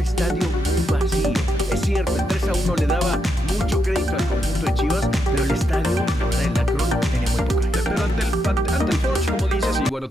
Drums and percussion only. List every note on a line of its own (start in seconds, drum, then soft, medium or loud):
0.06 closed hi-hat soft
0.18 open hi-hat loud
0.18 high conga medium
0.30 closed hi-hat soft
0.41 kick loud
0.41 snare loud
0.41 closed hi-hat loud
0.65 open hi-hat medium
0.77 open hi-hat medium
0.77 high conga medium
0.89 kick loud
0.89 closed hi-hat loud
0.89 high bongo soft
1.01 closed hi-hat soft
1.12 open hi-hat loud
1.12 high conga loud
1.25 closed hi-hat soft
1.36 kick loud
1.36 snare loud
1.36 closed hi-hat medium
1.36 low conga loud
1.48 closed hi-hat soft
1.48 low conga medium
1.60 open hi-hat loud
1.60 high bongo medium
1.72 closed hi-hat soft
1.83 kick loud
1.83 closed hi-hat medium
1.95 closed hi-hat soft
2.07 open hi-hat loud
2.19 closed hi-hat soft
2.19 high bongo soft
2.30 kick loud
2.30 snare loud
2.30 closed hi-hat loud
2.54 open hi-hat loud
2.65 closed hi-hat soft
2.65 high conga loud
2.65 low conga medium
2.78 kick loud
2.78 closed hi-hat loud
2.89 closed hi-hat soft
2.89 high bongo medium
3.01 open hi-hat loud
3.01 high conga medium
3.13 closed hi-hat soft
3.24 kick loud
3.24 snare loud
3.24 closed hi-hat medium
3.24 low conga medium
3.37 closed hi-hat soft
3.37 low conga medium
3.48 open hi-hat loud
3.48 high bongo soft
3.61 kick medium
3.61 closed hi-hat soft
3.72 kick loud
3.72 closed hi-hat medium
3.84 closed hi-hat soft
3.96 open hi-hat loud
4.08 closed hi-hat soft
4.19 kick loud
4.19 snare loud
4.19 closed hi-hat loud
4.19 high bongo medium
4.43 open hi-hat loud
4.55 open hi-hat medium
4.55 high conga medium
4.67 kick loud
4.67 closed hi-hat medium
4.79 closed hi-hat soft
4.79 high bongo soft
4.90 open hi-hat loud
4.90 high conga loud
5.02 closed hi-hat soft
5.13 kick loud
5.13 snare loud
5.13 closed hi-hat medium
5.13 low conga medium
5.26 closed hi-hat soft
5.26 low conga medium
5.37 open hi-hat loud
5.49 closed hi-hat soft
5.49 high bongo medium
5.61 kick loud
5.61 closed hi-hat medium
5.73 closed hi-hat soft
5.85 open hi-hat loud
5.97 closed hi-hat soft
6.08 kick loud
6.08 snare loud
6.08 closed hi-hat medium
6.08 high bongo soft
6.32 open hi-hat loud
6.44 closed hi-hat soft
6.44 high conga medium
6.44 low conga medium
6.56 kick loud
6.56 closed hi-hat medium
6.68 closed hi-hat soft
6.79 open hi-hat loud
6.79 high bongo medium
6.79 high conga medium
6.91 closed hi-hat soft
7.03 kick loud
7.03 snare loud
7.03 closed hi-hat medium
7.03 low conga medium
7.15 closed hi-hat soft
7.15 low conga medium
7.26 open hi-hat loud
7.39 kick medium
7.39 high bongo soft
7.50 kick loud
7.50 closed hi-hat medium
7.62 closed hi-hat soft
7.74 open hi-hat loud
7.74 high conga medium
7.86 closed hi-hat soft
7.97 kick loud
7.97 snare loud
7.97 closed hi-hat medium
8.10 high bongo medium
8.21 open hi-hat loud
8.33 open hi-hat medium
8.33 high conga medium
8.45 kick loud
8.45 closed hi-hat medium
8.45 high bongo soft
8.57 closed hi-hat soft
8.68 open hi-hat loud
8.68 high conga medium
8.80 closed hi-hat soft
8.92 kick loud
8.92 snare loud
8.92 closed hi-hat medium
8.92 low conga medium
9.03 closed hi-hat soft
9.03 low conga medium
9.15 open hi-hat loud
9.15 high bongo medium
9.28 finger snap medium
9.28 closed hi-hat soft
9.39 kick loud
9.39 closed hi-hat medium
9.51 closed hi-hat soft
9.63 open hi-hat loud
9.75 closed hi-hat soft
9.75 high bongo soft
9.86 snare loud
9.86 closed hi-hat medium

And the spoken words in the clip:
estadio muy vacío. Es cierto, el 3 a 1 le daba mucho crédito al conjunto de Chivas, pero el estadio, la verdad, el Lacron tenía muy poca gente. Pero ante el, ante el Forge, como dices, y bueno,